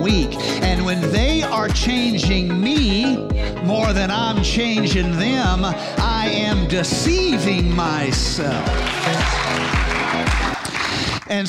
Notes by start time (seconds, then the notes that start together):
Already playing: C#3 E3 A3 E4
0.08 A1 E3 A3 C#4 E4 G#4 A4 B4, kick, closed hi-hat, shaker
0.22 A4, muted clean electric guitar stroke, closed hi-hat, shaker
0.35 A1 G#5, muted clean electric guitar stroke, open hi-hat, shaker
0.49 E3 A3 C#4 E4 G#4 A4 E5, closed hi-hat, shaker
0.62 A2 A6, kick, snare, clap, closed hi-hat, shaker
0.75 E3 A3 C#4 G#4 A6, closed hi-hat, shaker
0.89 E3 A3 C#4 G#4 A6, open hi-hat, shaker
1.03 G#2 C#4 E4 G#4 A4 C#5 C#6, closed hi-hat, shaker
1.16 A2 A4, muted clean electric guitar stroke, kick, closed hi-hat, shaker
1.29 A2 A4, muted clean electric guitar stroke, closed hi-hat, shaker
1.42 E3 A3 C#4 E4 G#4 A4 C#5 G#5, open hi-hat, shaker
1.56 A1, muted clean electric guitar stroke, closed hi-hat, shaker
1.69 A6, muted clean electric guitar stroke, kick, snare, clap, closed hi-hat, shaker
1.82 A1 E3 A3 C#4 G#4 A6, closed hi-hat, shaker
1.96 F#1 E3 A3 C#4 G#4 A6, open hi-hat, shaker
2.10 G1, muted clean electric guitar stroke, closed hi-hat, shaker
2.23 G#1 B2 D#3 G#3 B3 D#4 G#4 B4 D#5, kick
2.36 B4, muted clean electric guitar stroke
2.50 B3 D#4 G#4 B4, muted clean electric guitar stroke
2.63 G#3 B3 D#4 G#4 G#5
2.76 kick, snare, clap
2.89 G#3 B3 D#4 G#4 B4
3.03 G#1 G#3 B3 D#4 G#4 B4 G#5
3.16 D#6
3.30 G#2 B4, kick
3.43 B4, muted clean electric guitar stroke
3.56 G#3 B3 D#4 G#4 B4
3.70 G#1 G#5, muted clean electric guitar stroke
3.83 G#1 B6, muted clean electric guitar stroke, kick, snare, clap
3.96 G#3 B3 D#4 G#4
4.10 C2, muted clean electric guitar stroke
4.23 muted clean electric guitar stroke
4.36 C#2 C#3 E3 G#3 C#4 D#4 E4 G#4 C#5, kick
4.50 C#5, muted clean electric guitar stroke
4.63 C#5, muted clean electric guitar stroke
4.77 C#3 E3 G#3 D#4 E4 G#4 C#5 E5
4.90 muted clean electric guitar stroke, kick, snare, clap
5.03 E3 G#3 D#4 G#4 C#5
5.17 C#2 E3 G#3 D#4 G#4 E5
5.31 D#6
5.44 D#2 C#5, kick
5.57 C#5, muted clean electric guitar stroke
5.71 E3 G#3 D#4 G#4 C#5
5.84 E5, muted clean electric guitar stroke
5.98 C#2 C#7, muted clean electric guitar stroke, kick, snare, clap
6.11 E3 G#3 D#4 G#4
6.24 A#1 E3 G#3 D#4 E4 G#4 C#5
6.38 muted clean electric guitar stroke
6.51 B1 B2 F#3 B3 C#4 F#4 B4 C#5, kick, closed hi-hat
6.65 B4, muted clean electric guitar stroke
6.78 C#4 F#4 B4 C#5, muted clean electric guitar stroke, closed hi-hat
6.91 B1 B3 C#4 F#4 B4 F#5
7.05 kick, snare, clap, closed hi-hat
7.18 B3 C#4 F#4 B4
7.31 B1 B3 C#4 F#4 B4 C#5 F#5, closed hi-hat
7.46 C#6
7.59 B2 B4, kick, closed hi-hat
7.72 B4, muted clean electric guitar stroke
7.85 B3 C#4 F#4 B4, closed hi-hat
7.99 B1 F#5, muted clean electric guitar stroke
8.12 B1 B6, muted clean electric guitar stroke, kick, snare, clap, closed hi-hat
8.25 B3 C#4 F#4 B4
8.39 D#2, muted clean electric guitar stroke, closed hi-hat
8.52 muted clean electric guitar stroke
8.66 E2 E3 G#3 B3 C#4 E4 G#4 B4 C#5, kick, closed hi-hat
8.79 G#4, muted clean electric guitar stroke
8.93 G#4, muted clean electric guitar stroke, closed hi-hat
9.06 E3 G#3 C#4 E4 G#4 B4 C#5 E5
9.19 kick, snare, clap, closed hi-hat
9.32 G#3 C#4 E4 G#4 B4
9.46 E2 G#3 C#4 E4 B4 E5, closed hi-hat
9.60 C#6, muted clean electric guitar stroke
9.73 F#2 G#4, kick, closed hi-hat
9.86 E2 G#4, muted clean electric guitar stroke
10.00 G#3 C#4 E4 G#4 B4, closed hi-hat
10.13 E2 E5, muted clean electric guitar stroke
10.26 E2 G#6, muted clean electric guitar stroke, kick, snare, closed hi-hat
10.33 snare
10.40 E2 G#3 C#4 E4 B4, snare
10.47 snare